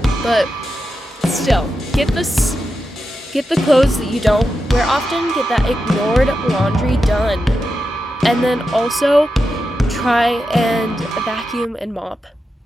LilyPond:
\new DrumStaff \with { instrumentName = "Drums" } \drummode { \time 4/4 \tempo 4 = 103 <cymc bd>4 hho4 <hho sn>8 bd8 hho16 bd16 bd8 | <hho bd>4 hho4 <hho sn>8 bd8 hho16 bd16 bd8 | <cymc bd>8 cymc8 cymc8 <cymc bd>8 <cymc sn>8 <cymc bd>8 sn16 tommh16 toml16 tomfh16 | <cymc bd>8. bd16 cymc4 <cymc sn>8. sn16 cymc4 |
<cymc bd>8. bd16 cymc4 <cymc sn>8. sn16 cymc4 | }